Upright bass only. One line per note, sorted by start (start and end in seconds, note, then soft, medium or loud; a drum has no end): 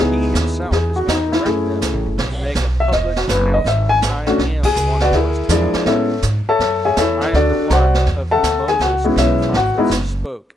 0.00 0.33 C#2 medium
0.34 0.70 D#2 medium
0.71 1.07 E2 medium
1.08 1.43 E2 medium
1.45 1.81 F#2 medium
1.82 1.93 C#2 medium
1.93 2.05 A1 soft
2.06 2.17 F#1 medium
2.18 2.54 B1 medium
2.55 2.91 B1 medium
2.91 3.27 E1 medium
3.28 3.64 F#1 medium
3.64 4.00 G#1 medium
4.02 4.38 A1 medium
4.38 4.74 B1 medium
4.75 5.11 C#2 medium
5.12 5.48 D2 medium
5.48 5.71 E2 medium
5.74 muted upright bass stroke soft
5.86 6.22 A2 medium
6.23 6.45 G#2 medium
6.47 muted upright bass stroke soft
6.59 6.95 F#2 medium
6.97 7.32 E2 medium
7.33 7.56 D2 medium
7.58 muted upright bass stroke soft
7.70 8.05 C2 medium
8.06 8.42 E2 medium
8.43 8.79 D2 medium
8.79 9.15 C#2 medium
9.16 9.52 B1 medium
9.53 9.76 G#1 medium
9.78 muted upright bass stroke soft
9.89 10.25 F#1 medium